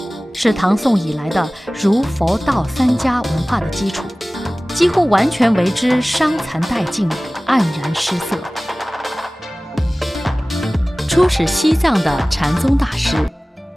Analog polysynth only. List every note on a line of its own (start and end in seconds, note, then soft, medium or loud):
0.10 0.20 G3 medium
0.10 0.20 D4 medium
0.10 0.20 F4 medium
0.10 0.20 A#4 medium
0.47 0.80 G3 medium
0.47 0.80 A#3 medium
0.47 0.80 D4 medium
0.47 0.80 F4 medium
0.82 1.28 A#3 medium
0.82 1.28 D4 medium
0.82 1.28 A4 medium
0.82 1.28 D5 medium
1.31 1.46 A#3 medium
1.31 1.46 D4 medium
1.31 1.46 A4 medium
1.31 1.46 C5 medium
1.67 2.00 A#3 medium
1.67 2.01 D4 medium
1.67 2.01 C5 medium
1.67 2.01 A5 medium
2.03 2.13 F3 medium
2.03 2.13 D4 medium
2.03 2.13 E4 medium
2.03 2.13 C5 medium
2.40 2.73 F3 medium
2.40 2.73 D4 medium
2.40 2.73 C5 medium
2.40 2.73 E5 medium
2.76 3.21 F3 medium
2.76 3.22 D4 medium
2.76 3.22 D5 medium
2.76 3.22 E5 medium
3.24 3.39 F3 medium
3.24 3.40 D4 medium
3.24 3.40 E4 medium
3.24 3.40 C5 medium
3.61 3.94 G3 medium
3.61 3.94 D4 medium
3.61 3.94 F4 medium
3.61 3.94 A#4 medium
3.97 4.07 G3 medium
3.97 4.07 D4 medium
3.97 4.07 F4 medium
3.97 4.07 A#4 medium
4.34 4.67 G3 medium
4.34 4.67 A#3 medium
4.34 4.67 D4 medium
4.34 4.67 F4 medium
4.69 5.15 A#3 medium
4.69 5.15 D4 medium
4.69 5.15 A4 medium
4.69 5.15 D5 medium
5.18 5.33 A#3 medium
5.18 5.33 D4 medium
5.18 5.33 A4 medium
5.18 5.33 C5 medium
5.55 5.88 A#3 medium
5.55 5.88 D4 medium
5.55 5.88 A4 medium
5.55 5.88 C5 loud
5.90 6.00 F3 medium
5.90 6.00 D4 medium
5.90 6.00 E4 medium
5.90 6.00 C5 medium
6.27 6.60 F3 medium
6.27 6.60 D4 medium
6.27 6.61 C5 medium
6.27 6.60 E5 medium
6.63 7.09 F3 medium
6.63 7.09 D4 medium
6.63 7.09 D5 loud
6.63 7.09 E5 medium
7.11 7.27 F3 medium
7.11 7.27 D4 medium
7.11 7.27 E4 medium
7.11 7.27 C5 medium
7.48 7.81 G3 medium
7.48 7.81 D4 medium
7.48 7.81 F4 medium
7.48 7.82 A#4 loud
7.84 7.94 G3 medium
7.84 7.94 D4 medium
7.84 7.94 F4 medium
7.84 7.94 A#4 medium
8.21 8.54 G3 medium
8.21 8.54 D4 medium
8.21 8.54 F4 medium
8.21 8.54 A#4 medium
8.56 9.02 A#3 medium
8.56 9.02 D4 medium
8.56 9.02 A4 medium
8.56 9.03 D5 loud
9.05 9.20 A#3 medium
9.05 9.20 D4 medium
9.05 9.20 A4 medium
9.05 9.21 C5 medium
9.42 9.75 A#3 medium
9.42 9.75 D4 medium
9.42 9.75 A4 medium
9.42 9.75 C5 loud
9.78 9.87 F3 medium
9.78 9.87 D4 medium
9.78 9.88 E4 medium
9.78 9.88 C5 medium
10.14 10.47 F3 medium
10.14 10.47 D4 medium
10.14 10.48 C5 medium
10.14 10.48 E5 medium
10.50 10.96 F3 medium
10.50 10.96 D4 medium
10.50 10.96 D5 loud
10.50 10.96 E5 medium
11.11 11.44 F3 loud
11.11 11.44 D4 medium
11.11 11.44 E4 medium
11.11 11.44 C5 loud
11.47 11.68 G3 medium
11.47 11.69 D4 medium
11.47 11.69 F4 medium
11.47 11.69 A#4 medium
11.71 11.81 G3 medium
11.71 11.81 D4 medium
11.71 11.81 F4 medium
11.71 11.81 A#4 medium
12.08 12.41 G3 medium
12.08 12.41 D4 medium
12.08 12.41 F4 medium
12.08 12.41 A#4 medium
12.44 12.89 A#3 medium
12.44 12.89 D4 medium
12.44 12.90 A4 medium
12.44 12.90 D5 loud
13.05 13.28 A#3 loud
13.05 13.28 D4 medium
13.05 13.28 A4 medium
13.05 13.28 C5 loud